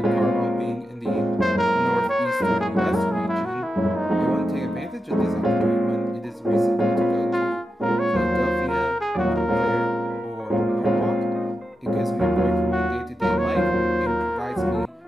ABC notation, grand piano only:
X:1
M:4/4
L:1/16
Q:1/4=178
K:Bbm
V:1 name="Grand piano"
[B,,A,CDF] z [B,,A,CDF]6 z4 [B,,A,CDF] [B,,A,CDF]2 z | [G,,A,B,D_F] z [G,,A,B,DF]6 z4 [G,,A,B,DF] [G,,A,B,DF]2 z | [G,,A,B,D_F] z [G,,A,B,DF]6 z4 [G,,A,B,DF] [G,,A,B,DF]2 z | [F,,^G,=A,CE] z [F,,G,A,CE]6 z4 [F,,G,A,CE] [F,,G,A,CE]2 z |
[B,,A,CDF] z [B,,A,CDF]6 z4 [B,,A,CDF] [B,,A,CDF]2 z | [B,,A,CDF] z [B,,A,CDF]6 z4 [B,,A,CDF] [B,,A,CDF]2 z | [E,,G,B,DF] z [E,,G,B,DF]6 z4 [E,,G,B,DF] [E,,G,B,DF]2 z | [B,,A,CDF] z [B,,A,CDF]6 z4 [B,,A,CDF] [B,,A,CDF]2 z |
[B,,A,CDF] z [B,,A,CDF]6 z4 [B,,A,CDF] [B,,A,CDF]2 z | [E,,G,B,DF] z [E,,G,B,DF]6 z4 [E,,G,B,DF] [E,,G,B,DF]2 z | [E,,G,B,DF] z [E,,G,B,DF]6 z4 [E,,G,B,DF] [E,,G,B,DF]2 z |]